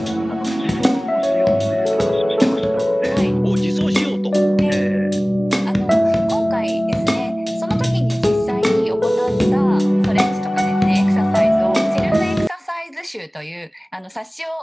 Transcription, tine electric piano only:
Already playing: G#3 A3 E4
0.85 F#5
1.08 E5
1.23 C#5
1.85 A4
1.98 G#4 B4
2.38 A4
2.63 C#5
2.77 B4
3.17 G3 D4 F#4
4.33 G3 D4 F#4 D5
5.89 F#3 A3 E4 E5
8.24 G#4
8.63 A4
9.02 B4
9.40 G3 D4 F#4
10.18 F#5
10.57 F#5
11.34 E5
12.12 G#3 A3 E4 D#5

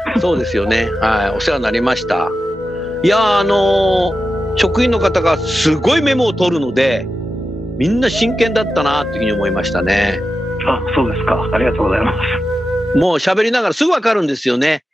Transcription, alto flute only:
0.09 C5 E5
0.26 B4
0.38 C5
0.50 B4
0.63 C5
0.73 B4
0.83 A4
0.96 C5
1.08 B4
1.60 B4
2.02 A4
2.57 B4
4.12 A4
4.86 A#4
5.06 A4
5.28 A#4
5.48 A4
8.13 E5
8.21 F5
8.30 E5
8.40 F5
8.49 E5
8.64 E5
8.71 C5
9.85 B4
11.16 A4
11.83 B4

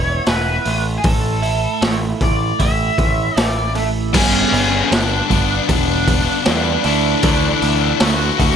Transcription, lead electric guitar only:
Already playing: C#5
0.28 B4
0.98 G#4
1.06 A4
1.84 C#5
2.22 D5
2.62 E5
3.39 D5
3.76 A3 A4
4.15 C#4 C#5
4.92 D4 D5
5.70 D4 D5
6.85 D4 D5
8.02 F#4 F#5

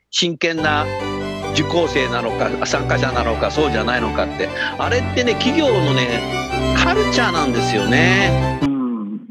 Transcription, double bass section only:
0.58 G1
1.01 G1
1.43 G1
1.85 B1
2.27 B1
2.69 B1
3.12 D2
3.54 D2
3.97 D2
4.39 F#1
4.81 F#1
5.24 F#1
5.66 C2
6.08 C2
6.51 C2
6.93 B1
7.35 B1
7.78 B1
8.20 C2
8.62 C2

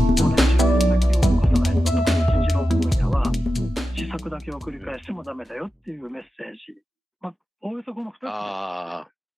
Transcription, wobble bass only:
Already playing: E1
0.38 B1
1.23 E2
2.07 E2
2.92 E1
3.51 D#1
3.76 B1
4.61 E2
5.45 E1

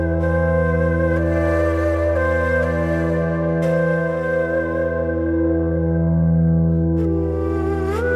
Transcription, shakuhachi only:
Already playing: C5
0.19 C5
1.17 D5
2.16 C5
2.63 D5
3.62 C5
6.97 A4
7.04 G4
8.01 B4

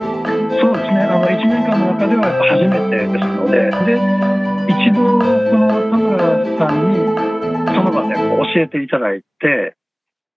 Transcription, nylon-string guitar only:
Already playing: A3 C4 E4
0.00 E2
0.26 A3 C4 E4
0.50 A3 C4 E4
0.77 E2
1.00 A3 C4 E4
1.24 A3 C4 E4
1.51 E2
1.75 A3 C4 E4
1.99 A3 C4 E4
2.24 C3
2.49 G3 C4 E4
2.73 G3 C4 E4
2.98 G2
3.22 G3 C4 E4
3.46 G3 C4 E4
3.73 G2
3.96 G3 B3 D4
4.21 G3 B3 D4
4.45 D3
4.69 G3 B3 D4
4.95 G3 B3 D4
5.21 A2
5.45 A3 C4 E4
5.70 A3 C4 E4
5.94 E2
6.18 A3 C4 E4
6.44 A3 C4 E4
6.70 E2
6.93 A3 C4 E4
7.17 A3 C4 E4
7.42 E2
7.68 A3 C4 E4
7.92 A3 C4 E4
8.15 A2 E3 A3 C4 E4

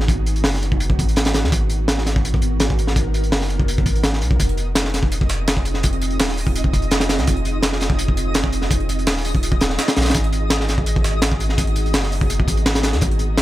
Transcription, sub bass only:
Already playing: G#1
0.45 F#1
0.99 G#1
1.44 D#2
1.52 G#1
3.32 F#1
3.86 G#1
4.22 B1
4.40 F1
6.20 D#1
6.74 F1
7.18 C2
7.28 F1
9.07 D#1
9.97 A#1
10.15 G#1
11.94 F#1
12.48 G#1
12.93 D#2
13.02 G#1

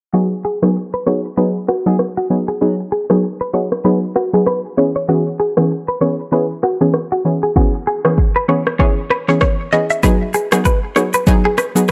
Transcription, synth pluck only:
0.13 F#3 B3 D#4 G#4
0.62 F#3 B3 D#4 G#4
1.06 F#3 B3 D#4 G#4
1.37 F#3 B3 D#4 G#4
1.86 F#3 B3 D#4 G#4
2.30 F#3 B3 D#4 G#4
2.61 F#3 B3 D#4 G#4
3.10 F#3 B3 D#4 G#4
3.53 F#3 B3 D#4 G#4
3.84 F#3 B3 D#4 G#4
4.33 F#3 B3 D#4 G#4
4.77 E3 B3 C#4 G#4
5.08 E3 B3 C#4 G#4
5.57 E3 B3 C#4 G#4
6.01 E3 B3 C#4 G#4
6.32 E3 B3 C#4 G#4
6.81 E3 B3 C#4 G#4
7.25 E3 B3 C#4 G#4
7.56 E3 B3 C#4 G#4
8.05 E3 B3 C#4 G#4
8.48 E3 B3 C#4 G#4
8.79 E3 B3 C#4 G#4
9.28 E3 B3 C#4 G#4
9.73 E3 B3 C#4 G#4
10.03 F#3 B3 D#4 G#4
10.52 F#3 B3 D#4 G#4
10.96 F#3 B3 D#4 G#4
11.27 F#3 B3 D#4 G#4
11.75 F#3 B3 D#4 G#4

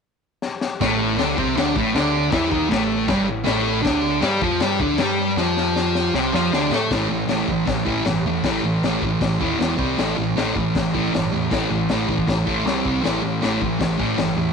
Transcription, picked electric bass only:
0.81 A1
1.17 D2
1.38 C2
1.56 D2
1.76 A1
1.95 D2
2.32 E2
2.52 D#2
2.70 A1
3.08 G1
3.27 A1
3.47 A1
3.85 D2
4.22 G2
4.41 F2
4.60 G2
4.80 D2
4.98 G2
5.36 F2
6.14 C2
6.33 F2
6.53 D2
6.71 A2
6.91 A1
7.09 A1
7.26 A1
7.48 A1
7.68 A1
7.86 A1
8.06 G1
8.24 E2
8.44 A1
8.62 A1
8.82 A1
9.02 A1
9.21 A1
9.41 D#2
9.59 E1
9.78 C2
9.98 A1
10.19 A1
10.37 A1
10.56 A1
10.75 A1
10.94 A1
11.14 G1
11.33 E2
11.52 A1
11.70 A1
11.90 A1
12.08 A1
12.28 A1
12.47 A1
12.65 C2
12.86 C2
13.05 A1
13.24 A1
13.43 A1
13.62 A1
13.80 A1
13.99 A1
14.18 G1
14.37 E2

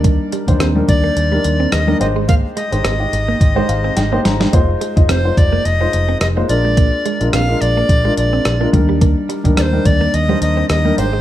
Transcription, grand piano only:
Already playing: G3 D4 D#4 A#4
0.47 G3 D4 D#4 C5
0.75 G3 D4 D#4 A#4
1.31 G3 D4 D#4 A#4
1.87 G3 D4 D#4 A#4
2.00 G#3 D#4 G4 C5
2.71 G#3 D#4 G4 C5
2.99 G#3 D#4 G4 D#5
3.55 G#3 D#4 G4 C5
3.68 F5
3.97 G5
4.12 G#3 D#4 G4 C5
4.25 A#5
4.53 G#3 D#4 F4 C5
4.96 G#3 D#4 F4 D#5
5.24 G#3 D#4 F4 C5
5.80 G#3 D#4 F4 C5
6.36 G#3 D#4 F4 C5
6.48 G#3 D4 F4 A#4
7.20 G#3 D4 F4 A#4
7.48 G#3 D4 F4 A#4
8.04 G#3 D4 F4 A#4
8.60 G#3 D4 F4 A#4
8.73 G3 D4 D#4 A#4
9.44 G3 D4 D#4 A#4
9.72 G3 D4 D#4 A#4
10.28 G3 D4 D#4 C5
10.84 G3 D4 D#4 A#4
10.97 G#3 D#4 G4 C5

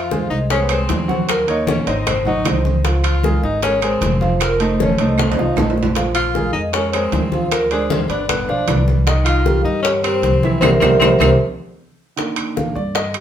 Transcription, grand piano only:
0.11 G#3 G#4 C5
0.51 G#3 G#4 C5
0.70 G#3 G#4 C5
1.08 F#3 F#4 F#5
1.47 A#3 A#4 C#5
1.87 C4 C5 D#5
2.26 F#3 F#4 F#5
2.46 C4 C5 D#5
2.85 F3 F4 F5
3.24 G#3 G#4 A#4
3.63 G#3 G#4 A#4
3.82 G#3 G#4 A#4
4.21 F3 F4 F5
4.60 A3 A4 C5
5.00 A3 A4 C5
5.38 F3 F4 F5
5.57 A3 A4 C5
5.96 F3 F4 F5
6.35 G#3 G#4 A#4
6.75 G#3 G#4 A#4
6.94 G#3 G#4 A#4
7.32 F3 F4 F5
7.71 G#3 G#4 C5
8.09 B3 B4 D5
8.48 F3 F4 F5
8.69 B3 B4 D5
9.07 D#3 D#4 D#5
9.46 G3 G4 A#4
9.85 G3 G4 A#4
10.04 G3 G4 A#4
10.44 E3 E4 E5
10.63 G4 A#4 C5
10.82 G4 A#4 C5
11.01 G4 A#4 C5
11.20 G4 A#4 C5
12.16 D#3 A#3 D4
12.56 F5
12.76 D5
12.95 D#5
13.15 G4

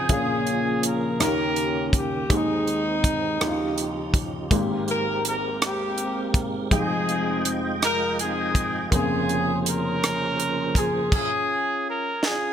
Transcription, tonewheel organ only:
Already playing: C#3
0.09 F3 A#3 G#4
1.20 D#3 A#3 G4
2.30 G#3 C4 G#4
3.40 C#3 F3 D#4 G4
4.51 G#3 C4 A#4
6.72 F4 D#5 G5
8.92 C#3 F3 A#3 G#4 C5

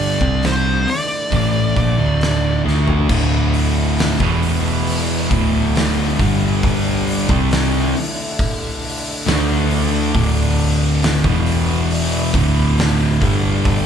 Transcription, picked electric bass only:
Already playing: G1
0.21 C2
1.32 A1
1.76 A#1
1.99 D1
2.65 D2
3.10 D1
4.20 E1
5.31 D1
6.20 G1
7.29 C2
9.26 D2
10.15 D1
11.25 E1
12.34 D1
13.22 G1

